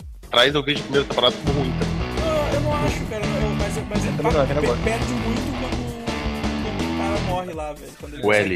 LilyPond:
<<
  \new Staff \with { instrumentName = "Distorted electric guitar" } { \clef bass \time 4/4 \key d \lydian \tempo 4 = 169 r1 | <e, b, e>4. <b, fis b>4 <a, e a>8 <e, b,>8 <e, b, e>8 | <e, b,>8 r8 <d a d'>4 <e, b, e>8 r8 <g, d g>8 r8 | <e, b, e>4. <b, fis b>4 <a, e a>8 <e, b,>8 <e, b, e>8 |
<e, b,>8 r8 <d a d'>4 <d a d'>8 <g, d g>8 <e b e'>4 | <e, b, e>8 r2. r8 | }
  \new Staff \with { instrumentName = "Fingered electric bass" } { \clef bass \time 4/4 \key d \lydian r1 | e,,4. b,,4 a,,8 e,,8 e,,8 | e,,8 r8 d,4 e,,8 r8 g,,8 r8 | e,,4. b,,4 a,,8 e,,8 e,,8 |
e,,8 r8 d,4 d,8 g,,8 e,4 | e,,8 r2. r8 | }
  \new DrumStaff \with { instrumentName = "Drums" } \drummode { \time 4/4 r4 r4 sn8 sn8 sn8 sn8 | <cymc bd sn>4 <cymc sn>8 bd8 <cymc bd sn>4 <cymc sn>4 | <cymc bd sn>4 <cymc sn>8 bd8 <cymc bd sn>4 <cymc sn>4 | <cymc bd sn>4 <cymc sn>8 bd8 <cymc bd sn>4 <cymc sn>4 |
<cymc bd sn>4 <cymc sn>8 bd8 <cymc bd sn>4 <cymc sn>4 | <cymc sn>4 r4 r4 r4 | }
>>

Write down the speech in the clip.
trás, eu vejo a primeira temporada como ruim também. Não, eu não acho, cara. não, eu- mas mas é também não, eu não pe- gosto. perde muito quando, quando o cara morre lá, velho. Quando ele O consegue L.